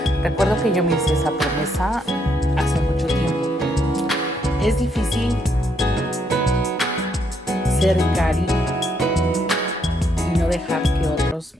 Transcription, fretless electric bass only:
0.06 0.30 C#2 medium
0.39 0.52 B1 medium
1.06 1.19 C#2 medium
2.26 2.37 C#2 medium
2.41 3.02 C#2 medium
3.09 3.22 B1 loud
3.77 3.89 C#2 loud
4.44 4.87 C#2 loud
5.12 5.36 G#1 medium
5.45 5.70 B1 medium
5.79 5.92 G#1 loud
6.46 6.59 B1 medium
7.65 7.81 B1 medium
7.81 8.41 E2 medium
8.49 8.61 B1 loud
9.16 9.29 E2 medium
9.84 10.27 E2 loud
10.35 10.46 E2 medium
10.85 11.09 C#2 medium
11.18 11.31 B1 loud

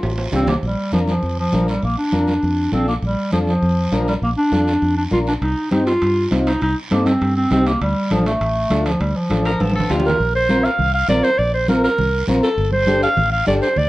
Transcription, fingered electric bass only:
0.03 0.27 A1 medium
0.33 0.57 C2 medium
0.63 0.75 A#1 medium
0.93 1.17 F2 medium
1.23 1.47 F2 medium
1.53 1.77 A#1 medium
1.83 1.95 A#1 medium
2.13 2.37 F2 medium
2.43 2.67 F2 medium
2.73 2.97 A#1 medium
3.02 3.14 A#1 medium
3.33 3.57 F2 medium
3.62 3.86 F2 medium
3.92 4.16 A#1 medium
4.22 4.34 A#1 medium
4.52 4.76 F2 medium
4.82 5.06 F2 medium
5.12 5.36 A#1 medium
5.41 5.54 C2 medium
5.72 5.96 G2 medium
6.02 6.26 G2 medium
6.31 6.55 C2 medium
6.62 6.74 C2 medium
6.91 7.15 G2 medium
7.21 7.45 G2 medium
7.51 7.75 C2 medium
7.81 7.93 D2 medium
8.11 8.35 A1 medium
8.41 8.65 A1 medium
8.71 8.94 D2 medium
9.01 9.12 D2 medium
9.31 9.54 A1 medium
9.60 9.84 A1 medium
9.90 10.14 D2 medium
10.20 10.68 A#1 medium
10.79 11.03 C2 medium
11.09 11.21 A#1 medium
11.39 11.87 A#1 medium
11.99 12.22 C2 loud
12.28 12.40 A#1 medium
12.58 13.05 G1 loud
13.17 13.41 A1 loud
13.48 13.59 G1 medium
13.77 13.89 D2 medium

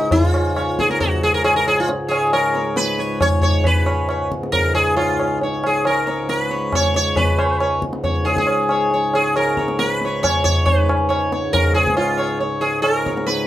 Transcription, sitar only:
0.00 0.12 D#4 medium
0.12 0.27 E4 loud
0.27 0.80 F4 loud
0.57 0.77 C#5 soft
0.80 0.89 G#4 medium
0.90 1.00 A#4 medium
1.00 1.23 F#4 medium
1.23 1.34 G#4 medium
1.34 1.44 A#4 medium
1.44 1.55 G#4 medium
1.56 1.67 A#4 medium
1.68 1.78 G#4 medium
1.80 1.89 F4 medium
2.08 2.32 G#4 medium
2.08 2.30 C#5 soft
2.33 2.78 A#4 medium
2.33 2.54 C#5 soft
2.55 2.75 C#5 soft
2.77 3.21 B4 medium
2.99 3.19 C#5 soft
3.21 3.40 C#5 medium
3.42 3.43 C#5 soft
3.42 3.66 C#5 medium
3.67 4.28 B4 medium
3.86 4.07 C#5 soft
4.10 4.30 C#5 soft
4.52 4.74 A#4 loud
4.75 4.96 G#4 medium
4.96 5.38 F4 medium
5.43 5.63 C#5 soft
5.66 5.86 G#4 medium
5.87 6.29 A#4 medium
6.08 6.28 C#5 soft
6.29 6.40 A#4 medium
6.40 6.74 B4 medium
6.51 6.71 C#5 soft
6.75 6.95 C#5 medium
6.96 7.18 C#5 medium
7.17 7.79 B4 medium
7.38 7.59 C#5 soft
7.61 7.81 C#5 soft
8.04 8.25 C#5 soft
8.25 8.37 G#4 medium
8.38 8.99 G#4 medium
8.70 8.91 C#5 soft
8.94 9.13 C#5 soft
9.15 9.36 G#4 medium
9.37 9.78 A#4 medium
9.59 9.79 C#5 soft
9.79 9.91 A#4 medium
9.91 10.24 B4 medium
10.05 10.22 C#5 soft
10.23 10.43 C#5 medium
10.44 10.67 C#5 medium
10.66 11.27 B4 medium
11.09 11.30 C#5 soft
11.33 11.53 C#5 soft
11.53 11.74 A#4 loud
11.74 11.97 G#4 medium
11.97 12.38 F4 medium
12.17 12.38 C#5 soft
12.40 12.61 C#5 soft
12.61 12.82 G#4 medium
12.82 12.97 A4 medium
12.97 13.28 A#4 medium
13.07 13.26 C#5 soft
13.27 13.47 B4 medium

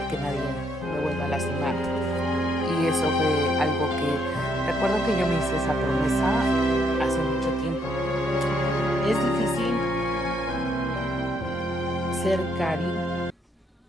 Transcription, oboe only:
0.37 0.53 C5 soft
0.82 1.73 C5 soft
1.72 2.62 A#4 soft
2.60 3.05 G#4 medium
3.04 5.24 C5 medium
5.22 7.55 G4 medium
7.81 9.52 G#4 medium
9.57 10.51 A#4 soft
10.49 11.41 C5 soft
11.42 13.30 C5 soft

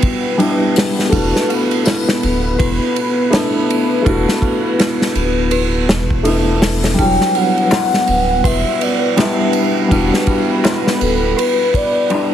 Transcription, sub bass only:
1.13 1.32 E1 loud
2.24 2.56 D1 medium
2.60 2.79 E1 medium
4.06 4.25 E1 loud
5.15 5.90 D1 medium
5.88 6.95 E1 medium
6.99 7.18 E1 loud
8.08 8.41 D1 medium
8.45 8.64 E1 medium
9.92 10.10 E1 loud
11.01 11.34 D1 medium

